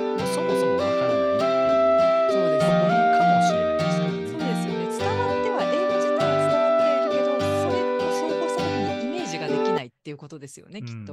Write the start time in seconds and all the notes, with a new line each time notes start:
Already playing: G3 B3 D4 G4 A4
0.18 C3 G3 C4 E4 G4 B4
0.49 C4 E4 G4
0.78 G3 C4 E4 G4 D5
1.09 C4 E4 G4
1.39 C3 G3 C4 E4 G4 E5
1.69 C4 E4 G4
1.98 G3 C4 E4 G4
2.29 C4 E4 G4 D#5
2.60 D#3 F3 A#3 D#4 G4
2.89 A#3 D#4 G4 F5
3.19 F3 A#3 D#4 G4
3.49 A#3 D#4 G4 D#5
3.79 D#3 F3 A#3 D#4 G4
4.08 A#3 D#4 G4
4.39 F3 A#3 D#4 G4
4.68 A#3 D#4 G4 A4
4.99 G2 D3 G3 B3 D4 G4 B4
5.28 G3 B3 D4 G4
5.58 G3 B3 D4 G4 D5
5.89 G3 B3 D4 G4
6.18 G2 D3 G3 B3 D4 G4 E5
6.49 G3 B3 D4 G4
6.79 G3 B3 D4 G4
7.07 D4 G4 D5
7.12 G3 B3
7.39 G2 D3 G3 B3 D4 G4
7.68 B3 D4 G4 B4
7.72 G3
7.99 G3 B3 D4 G4
8.29 G3 B3 D4 G4 B4
8.58 G2 D3 G3 B3 D4 G4
8.88 G3 B3 D4 G4
9.18 G3 B3 D4 G4
9.48 G3 B3 D4 G4 A4